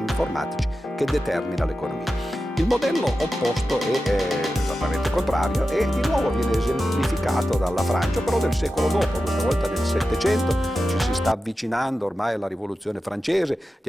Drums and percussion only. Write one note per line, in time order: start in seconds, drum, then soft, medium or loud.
0.09 kick loud
0.09 clap loud
0.59 kick loud
1.09 kick loud
1.09 clap loud
1.58 kick loud
2.08 kick loud
2.08 clap loud
2.57 kick loud
2.57 snare medium
2.71 snare medium
2.82 snare medium
2.95 snare medium
3.07 kick loud
3.07 snare medium
3.20 snare medium
3.32 snare medium
3.45 snare medium
3.57 kick loud
3.57 snare medium
3.70 snare medium
3.81 snare medium
3.94 snare medium
4.06 kick loud
4.06 snare medium
4.19 snare medium
4.31 snare medium
4.44 snare medium
4.56 kick loud
4.56 closed hi-hat medium
4.56 crash loud
4.56 shaker medium
4.69 closed hi-hat medium
4.69 shaker soft
4.94 closed hi-hat medium
4.94 shaker soft
5.05 kick loud
5.05 clap loud
5.05 closed hi-hat medium
5.05 shaker medium
5.18 closed hi-hat medium
5.18 shaker soft
5.30 shaker soft
5.43 closed hi-hat medium
5.43 shaker soft
5.55 kick loud
5.55 closed hi-hat medium
5.55 shaker medium
5.68 closed hi-hat medium
5.68 shaker soft
5.80 shaker medium
5.93 closed hi-hat soft
5.93 shaker medium
6.04 kick loud
6.04 clap loud
6.04 closed hi-hat medium
6.04 shaker medium
6.18 closed hi-hat medium
6.18 shaker soft
6.43 closed hi-hat medium
6.43 shaker medium
6.54 kick loud
6.54 closed hi-hat medium
6.54 shaker medium
6.67 closed hi-hat medium
6.67 shaker medium
6.79 open hi-hat medium
6.92 closed hi-hat medium
6.92 shaker soft
7.04 kick loud
7.04 clap loud
7.04 closed hi-hat medium
7.04 shaker medium
7.17 closed hi-hat medium
7.17 shaker soft
7.28 open hi-hat medium
7.28 shaker medium
7.41 closed hi-hat medium
7.41 shaker soft
7.53 kick loud
7.53 closed hi-hat medium
7.53 shaker medium
7.66 closed hi-hat medium
7.66 shaker soft
7.78 open hi-hat medium
7.78 shaker medium
7.91 closed hi-hat soft
7.91 shaker soft
8.03 kick loud
8.03 clap loud
8.03 closed hi-hat medium
8.03 shaker medium
8.16 closed hi-hat medium
8.16 shaker soft
8.28 open hi-hat medium
8.41 closed hi-hat medium
8.41 shaker medium
8.53 kick loud
8.53 closed hi-hat medium
8.53 shaker medium
8.65 closed hi-hat medium
8.65 shaker medium
8.77 open hi-hat medium
8.77 shaker medium
8.90 closed hi-hat medium
8.90 shaker soft
8.90 shaker medium
9.02 kick loud
9.02 clap loud
9.02 closed hi-hat medium
9.02 shaker medium
9.15 closed hi-hat medium
9.15 shaker medium
9.15 shaker soft
9.27 open hi-hat medium
9.27 shaker medium
9.27 shaker soft
9.40 closed hi-hat medium
9.40 shaker soft
9.40 shaker medium
9.51 kick loud
9.51 closed hi-hat medium
9.51 shaker medium
9.65 closed hi-hat medium
9.65 shaker soft
9.65 shaker medium
9.76 open hi-hat medium
9.76 shaker medium
9.89 closed hi-hat soft
9.89 shaker medium
9.89 shaker soft
10.01 kick loud
10.01 clap loud
10.01 closed hi-hat medium
10.01 shaker medium
10.14 closed hi-hat soft
10.14 shaker soft
10.14 shaker medium
10.26 open hi-hat medium
10.26 shaker medium
10.39 closed hi-hat medium
10.39 shaker medium
10.51 kick loud
10.51 closed hi-hat medium
10.51 shaker medium
10.64 closed hi-hat medium
10.64 shaker medium
10.76 open hi-hat medium
10.76 shaker medium
10.89 closed hi-hat medium
10.89 shaker soft
10.89 shaker medium
11.00 kick loud
11.00 clap loud
11.00 closed hi-hat medium
11.00 shaker medium
11.13 closed hi-hat medium
11.13 shaker medium
11.13 shaker soft
11.25 open hi-hat medium
11.25 shaker soft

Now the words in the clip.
informatici, che determina l'economia. Il modello opposto è esattamente contrario e di nuovo viene esemplificato dalla Francia, però del secolo dopo, questa volta nel Settecento, ci si sta avvicinando ormai alla rivoluzione francese, gli